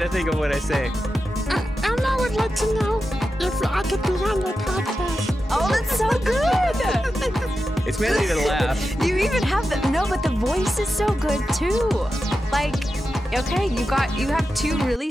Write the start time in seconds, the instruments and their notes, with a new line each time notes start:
Already playing: ambient pad G#3 D#4, sitar C4
0.01 analog synth bass G#1, cross-stick, closed hi-hat
0.12 analog synth bass A1, acid bass A3, open hi-hat
0.22 analog synth bass G#1, cross-stick, closed hi-hat
0.32 acid bass A3, sitar D#4, kick, closed hi-hat
0.42 analog synth bass G#1, sitar G#3, closed hi-hat
0.53 analog synth bass G#1, acid bass G#3, sitar D#4, cross-stick, open hi-hat
0.63 analog synth bass G#1, sitar G#3, closed hi-hat
0.74 sitar G#3, acid bass A3, kick, cross-stick, clap, closed hi-hat
0.84 analog synth bass G#1, sitar C4, closed hi-hat
0.94 analog synth bass G#1, sitar G#3, acid bass A3, open hi-hat
1.05 analog synth bass G#1, sitar G#3, cross-stick, closed hi-hat
1.15 acid bass G#3, sitar D#4, kick, closed hi-hat
1.25 analog synth bass G#2, sitar G#3, cross-stick, closed hi-hat
1.36 analog synth bass G#1, sitar G#3, acid bass A3, open hi-hat
1.46 analog synth bass G#1, sitar C#4, closed hi-hat
1.56 acid bass A3, kick, cross-stick, clap, closed hi-hat
1.67 analog synth bass F#1, closed hi-hat
1.77 analog synth bass F#1, acid bass G#3, cross-stick, open hi-hat
1.87 analog synth bass F#1, closed hi-hat
1.98 acid bass A3, ambient pad C4, sitar C#4, kick, closed hi-hat
2.08 analog synth bass G#1, sitar D#3, cross-stick, closed hi-hat
2.18 analog synth bass G#1, acid bass A3, sitar C#4, open hi-hat
2.29 analog synth bass G#1, sitar D#3, cross-stick, closed hi-hat
2.39 sitar D#3, acid bass G#3, kick, clap, closed hi-hat
2.49 analog synth bass G#1, sitar G#3, closed hi-hat
2.60 analog synth bass G#1, sitar D#3, acid bass A3, cross-stick, clap, open hi-hat
2.70 analog synth bass G#1, sitar D#3, closed hi-hat
2.80 acid bass A3, sitar C#4, kick, cross-stick, closed hi-hat
2.91 analog synth bass G#1, sitar D#3, closed hi-hat
3.01 analog synth bass G#1, sitar D#3, acid bass G#3, open hi-hat
3.11 analog synth bass G#1, sitar C4, cross-stick, closed hi-hat
3.22 acid bass A3, kick, clap, closed hi-hat
3.32 analog synth bass G#1, cross-stick, closed hi-hat
3.42 analog synth bass A1, acid bass A3, open hi-hat
3.53 analog synth bass G#1, closed hi-hat
3.63 acid bass G#3, sitar D#4, kick, cross-stick, closed hi-hat
3.74 analog synth bass G#1, sitar G#3, closed hi-hat
3.84 analog synth bass G#1, acid bass A3, sitar D#4, cross-stick, open hi-hat
3.94 analog synth bass G#1, sitar G#3, closed hi-hat
4.05 sitar G#3, acid bass A3, kick, clap, closed hi-hat
4.15 analog synth bass G#1, sitar C4, cross-stick, closed hi-hat
4.25 analog synth bass G#1, sitar G#3, acid bass G#3, open hi-hat
4.36 analog synth bass G#1, sitar G#3, cross-stick, closed hi-hat
4.46 sitar G#3, acid bass A3, closed hi-hat, reverse cymbal
4.56 analog synth bass G#2, sitar G#3, closed hi-hat
4.67 analog synth bass G#1, sitar G#3, acid bass A3, cross-stick, open hi-hat
4.77 analog synth bass G#2, sitar G#3, acid bass D#4, closed hi-hat
4.87 acid bass A3, cross-stick, clap, closed hi-hat
4.98 analog synth bass G#1, closed hi-hat
5.08 analog synth bass G#1, acid bass G#3, open hi-hat
5.18 analog synth bass G#2, acid bass G#3, cross-stick, closed hi-hat
5.29 ambient pad G#3 D#4, acid bass G#3, sitar C#4, kick, cross-stick, closed hi-hat
5.39 analog synth bass G#1, sitar D#3, wobble bass C4, closed hi-hat
5.49 analog synth bass G#1, acid bass A3, wobble bass C4, sitar C#4, open hi-hat
5.60 analog synth bass G#1, sitar D#3, acid bass G#3, cross-stick, closed hi-hat
5.70 sitar D#3, acid bass A3, kick, clap, closed hi-hat
5.80 analog synth bass G#1, sitar G#3, cross-stick, closed hi-hat
5.91 analog synth bass G#1, sitar D#3, acid bass G#3, clap, open hi-hat
6.01 analog synth bass G#1, sitar D#3, closed hi-hat
6.11 acid bass A3, wobble bass C4, sitar C#4, kick, cross-stick, closed hi-hat
6.22 analog synth bass G#1, sitar D#3, acid bass G#3, wobble bass C4, closed hi-hat
6.32 analog synth bass G#1, sitar D#3, acid bass A3, cross-stick, open hi-hat
6.42 analog synth bass G#1, sitar C4, closed hi-hat
6.53 acid bass G#3, kick, clap, closed hi-hat
6.63 analog synth bass G#1, cross-stick, closed hi-hat
6.74 analog synth bass A1, acid bass A3, wobble bass C4, open hi-hat
6.84 analog synth bass G#1, acid bass G#3, wobble bass C4, cross-stick, closed hi-hat
6.94 acid bass A3, sitar D#4, kick, closed hi-hat
7.05 analog synth bass G#1, sitar G#3, wobble bass F#4, closed hi-hat
7.15 analog synth bass G#1, acid bass G#3, sitar D#4, cross-stick, open hi-hat
7.25 analog synth bass G#1, sitar G#3, closed hi-hat
7.36 sitar G#3, acid bass A3, kick, cross-stick, clap, closed hi-hat
7.46 analog synth bass G#1, acid bass G#3, sitar C4, closed hi-hat
7.56 analog synth bass G#1, sitar G#3, acid bass A3, open hi-hat
7.67 analog synth bass G#1, sitar G#3, cross-stick, closed hi-hat
7.77 acid bass G#3, sitar D#4, kick, closed hi-hat
7.87 analog synth bass G#2, sitar G#3, cross-stick, closed hi-hat
7.98 analog synth bass G#1, sitar G#3, acid bass A3, open hi-hat
8.08 analog synth bass G#1, acid bass G#3, sitar C#4, closed hi-hat
8.18 acid bass A3, kick, cross-stick, clap, closed hi-hat
8.29 analog synth bass F#1, closed hi-hat
8.39 analog synth bass F#1, acid bass G#3, cross-stick, open hi-hat
8.49 analog synth bass F#1, closed hi-hat
8.60 acid bass A3, sitar C#4, kick, closed hi-hat
8.70 analog synth bass G#1, sitar D#3, acid bass G#3, wobble bass C4, cross-stick, closed hi-hat
8.80 analog synth bass G#1, acid bass A3, wobble bass C4, sitar C#4, open hi-hat
8.91 analog synth bass G#1, sitar D#3, cross-stick, closed hi-hat
9.01 sitar D#3, acid bass G#3, kick, clap, closed hi-hat
9.11 analog synth bass G#1, sitar G#3, closed hi-hat
9.22 analog synth bass G#1, sitar D#3, acid bass A3, cross-stick, clap, open hi-hat
9.32 analog synth bass G#1, sitar D#3, acid bass G#3, closed hi-hat
9.42 acid bass A3, wobble bass C4, sitar C#4, kick, cross-stick, closed hi-hat
9.53 analog synth bass G#1, sitar D#3, wobble bass C4, closed hi-hat
9.63 analog synth bass G#1, sitar D#3, acid bass G#3, wobble bass D#4, open hi-hat
9.74 analog synth bass G#1, sitar C4, wobble bass D#4, cross-stick, closed hi-hat
9.84 acid bass A3, kick, clap, closed hi-hat
9.94 analog synth bass G#1, wobble bass G#3, acid bass G#3, cross-stick, closed hi-hat
10.05 analog synth bass A1, wobble bass G#3, acid bass A3, open hi-hat
10.15 analog synth bass G#1, closed hi-hat
10.25 acid bass G#3, sitar D#4, kick, cross-stick, closed hi-hat
10.36 analog synth bass G#1, sitar G#3, closed hi-hat
10.46 analog synth bass G#1, acid bass A3, sitar D#4, cross-stick, open hi-hat
10.56 analog synth bass G#1, sitar G#3, acid bass G#3, closed hi-hat
10.67 sitar G#3, acid bass A3, kick, clap, closed hi-hat
10.77 analog synth bass G#1, wobble bass G#3, sitar C4, cross-stick, closed hi-hat
10.87 analog synth bass G#1, sitar G#3, acid bass G#3, open hi-hat
10.98 analog synth bass G#1, sitar G#3, cross-stick, closed hi-hat
11.08 sitar G#3, acid bass A3, kick, closed hi-hat
11.18 analog synth bass G#1, acid bass G#3, sitar G#3, closed hi-hat
11.29 analog synth bass G#1, acid bass G#3, sitar G#3, cross-stick, open hi-hat
11.39 analog synth bass G#1, sitar G#3, closed hi-hat
11.49 acid bass G#3, kick, cross-stick, clap, closed hi-hat
11.60 analog synth bass G#1, closed hi-hat
11.70 analog synth bass G#1, acid bass A3, open hi-hat
11.80 analog synth bass G#1, cross-stick, closed hi-hat
11.91 ambient pad C#3, acid bass G#3, sitar C#4, kick, cross-stick, closed hi-hat, ride
12.01 analog synth bass G#1, sitar D#3, wobble bass C4, closed hi-hat
12.11 analog synth bass G#1, acid bass A3, wobble bass C4, sitar C#4, open hi-hat
12.22 analog synth bass G#1, sitar D#3, acid bass G#3, cross-stick, closed hi-hat
12.32 sitar D#3, acid bass A3, kick, clap, closed hi-hat, ride
12.43 analog synth bass G#1, sitar G#3, cross-stick, closed hi-hat
12.53 analog synth bass G#1, sitar D#3, acid bass G#3, clap, open hi-hat
12.63 analog synth bass G#1, sitar D#3, closed hi-hat
12.74 acid bass A3, wobble bass C4, sitar C#4, kick, cross-stick, closed hi-hat, ride
12.84 analog synth bass G#1, sitar D#3, acid bass G#3, wobble bass C4, closed hi-hat
12.94 analog synth bass G#1, sitar D#3, acid bass A3, cross-stick, open hi-hat
13.05 analog synth bass G#1, sitar C4, closed hi-hat
13.15 acid bass G#3, kick, clap, closed hi-hat, ride
13.25 analog synth bass G#1, cross-stick, closed hi-hat
13.36 analog synth bass A1, acid bass A3, wobble bass C4, open hi-hat
13.46 analog synth bass G#1, acid bass G#3, wobble bass C4, cross-stick, closed hi-hat
13.56 acid bass A3, sitar D#4, kick, closed hi-hat, ride
13.67 analog synth bass G#1, sitar G#3, wobble bass F#4, closed hi-hat
13.77 analog synth bass G#1, acid bass G#3, sitar D#4, cross-stick, open hi-hat
13.87 analog synth bass G#1, sitar G#3, closed hi-hat
13.98 sitar G#3, acid bass A3, kick, cross-stick, clap, closed hi-hat, ride
14.08 analog synth bass G#1, acid bass G#3, sitar C4, closed hi-hat
14.18 analog synth bass G#1, sitar G#3, acid bass A3, open hi-hat
14.29 analog synth bass G#1, sitar G#3, cross-stick, closed hi-hat
14.39 acid bass G#3, sitar D#4, kick, closed hi-hat, ride
14.49 analog synth bass G#2, sitar G#3, cross-stick, closed hi-hat
14.60 analog synth bass G#1, sitar G#3, acid bass A3, open hi-hat
14.70 analog synth bass G#1, acid bass G#3, sitar C#4, closed hi-hat
14.80 acid bass A3, kick, cross-stick, clap, closed hi-hat, ride
14.91 analog synth bass F#1, closed hi-hat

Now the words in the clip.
to think of what I say. Uh, Elmo would like to know if I could be on your podcast. Oh, that's so good. It's mainly the laugh. you even have the no, but the voice is so good too. Like, okay, you got you have two really